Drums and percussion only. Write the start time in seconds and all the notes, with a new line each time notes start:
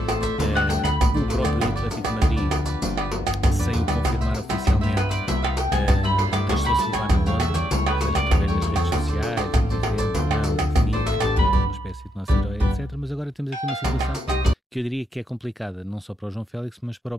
0.09 pandeiro, tamborim, maracas
0.23 pandeiro, maracas, surdo
0.40 pandeiro, maracas, surdo
0.57 pandeiro, tamborim, maracas
0.70 pandeiro, maracas
0.85 pandeiro, tamborim, maracas, surdo
1.01 pandeiro, tamborim, maracas, surdo
1.17 pandeiro, maracas
1.30 pandeiro, maracas, surdo
1.45 pandeiro, tamborim, maracas
1.61 pandeiro, tamborim, maracas, surdo
1.77 pandeiro, maracas, surdo
1.91 pandeiro, maracas
2.05 pandeiro, tamborim, maracas, surdo
2.22 pandeiro, tamborim, maracas, surdo
2.37 pandeiro, maracas
2.51 pandeiro, tamborim, maracas
2.66 pandeiro, maracas, surdo
2.82 pandeiro, maracas, surdo
2.98 pandeiro, tamborim, maracas
3.12 pandeiro
3.27 pandeiro, tamborim, maracas, surdo
3.43 pandeiro, tamborim, maracas, surdo
3.59 pandeiro, maracas
3.73 pandeiro
3.88 pandeiro, tamborim, maracas
4.05 pandeiro, tamborim, maracas, surdo
4.21 pandeiro, maracas, surdo
4.34 pandeiro
4.50 pandeiro, tamborim, maracas, surdo
4.67 pandeiro, tamborim, maracas, surdo
4.83 pandeiro, maracas
4.97 pandeiro, tamborim, maracas
5.11 pandeiro, maracas, surdo
5.28 pandeiro, maracas, surdo
5.45 pandeiro, tamborim, maracas
5.57 pandeiro, maracas
5.72 pandeiro, tamborim, maracas, surdo
5.88 pandeiro, tamborim, maracas, surdo
6.04 pandeiro, maracas
6.19 pandeiro, surdo
6.33 pandeiro, tamborim, maracas
6.49 pandeiro, tamborim, maracas, surdo
6.65 pandeiro, maracas, surdo
6.79 pandeiro, maracas
6.93 pandeiro, tamborim, maracas, surdo
7.09 pandeiro, tamborim, maracas, surdo
7.26 pandeiro, maracas
7.40 pandeiro, tamborim, maracas
7.54 pandeiro, maracas, surdo
7.71 pandeiro, maracas, surdo
7.87 pandeiro, tamborim, maracas
8.01 pandeiro, maracas
8.15 pandeiro, tamborim, maracas, surdo
8.31 pandeiro, tamborim, maracas, surdo
8.48 pandeiro, maracas
8.62 pandeiro, maracas, surdo
8.76 pandeiro, tamborim, maracas
8.92 pandeiro, tamborim, maracas, surdo
9.08 pandeiro, maracas, surdo
9.23 pandeiro
9.37 pandeiro, tamborim, maracas, surdo
9.54 pandeiro, tamborim, maracas, surdo
9.70 pandeiro, maracas
9.83 pandeiro, tamborim
9.98 pandeiro, maracas, surdo
10.15 pandeiro, maracas, surdo
10.31 pandeiro, tamborim, maracas
10.44 pandeiro, maracas
10.59 pandeiro, tamborim, maracas, surdo
10.76 pandeiro, tamborim, maracas, surdo
10.93 pandeiro, maracas
11.07 pandeiro, maracas, surdo
11.20 pandeiro, tamborim, maracas
11.37 surdo
11.53 surdo
12.29 surdo
12.61 surdo
13.84 pandeiro, tamborim, maracas, surdo
14.01 pandeiro, tamborim, maracas
14.15 pandeiro, maracas
14.29 pandeiro, tamborim, maracas, surdo
14.46 pandeiro, maracas, surdo